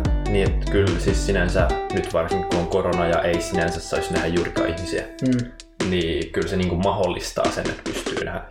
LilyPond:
<<
  \new Staff \with { instrumentName = "Nylon-string guitar" } { \time 4/4 \key g \major \tempo 4 = 146 d'8 fis'8 r8 e'8 r8 d'4. | g'8 fis'8 r8 g'4. fis'4 | e'8 g'8 r8 g'4. e'4 | r1 |
r1 | }
  \new Staff \with { instrumentName = "808-style bass" } { \clef bass \time 4/4 \key g \major g,,4 g,,8. g,16. g,,16. g,,4~ g,,16 e,,16 | r1 | r1 | r1 |
r1 | }
  \new DrumStaff \with { instrumentName = "Drums" } \drummode { \time 4/4 <hh bd>8 hh8 <hh bd>8 hh8 <hh sn>8 <hh bd sn>8 hh8 hho16 bd16 | \tuplet 3/2 { hh16 r16 r16 hh16 hh16 hh16 } hh8 hh8 <hh sn>8 hh8 hh8 hh8 | \tuplet 3/2 { hh16 r16 r16 hh16 hh16 hh16 } hh8 hh8 <hh sn>8 <hh sn>8 hh8 hho8 | \tuplet 3/2 { hh16 r16 r16 hh16 hh16 hh16 } hh8 hh8 <hh sn>8 hh8 hh8 hh8 |
hh8 hh8 hh8 hh8 <hh sn>8 <hh sn>8 <hh sn>16 sn16 <hho sn>16 sn16 | }
>>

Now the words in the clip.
niin, että kyllä siis sinänsä, nyt varsinkin kun on korona ja ei sinänsä saisi nähdä juurikaan ihmisiä, Mm. niin kyllä se niin kuin mahdollistaa sen, että pystyy nähdä.